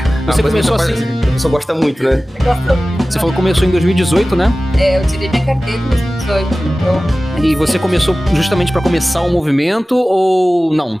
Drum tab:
HH |o-o-o-o-o-o-o-o-|o-o-o-o-o-o-o-o-|o-o-o-o-o-o-----|x-x-x-x-x-x-x-x-|
SD |----o-------o--o|----o-------o---|----o-------o---|----o-------o-o-|
T1 |----------------|----------------|-------------o--|----------------|
T2 |----------------|----------------|--------------o-|----------------|
FT |----------------|----------------|---------------o|----------------|
BD |o-o-----o-----o-|o-o-----o-----o-|o-o-----o-------|o-----o-o-------|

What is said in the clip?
Você começou muito assim. A pessoa gosta muito, né? Você gosta muito. Você falou que começou em 2018, né? É, eu tirei minha carteira em 2018, então... é E você recente. começou justamente pra começar o movimento ou não?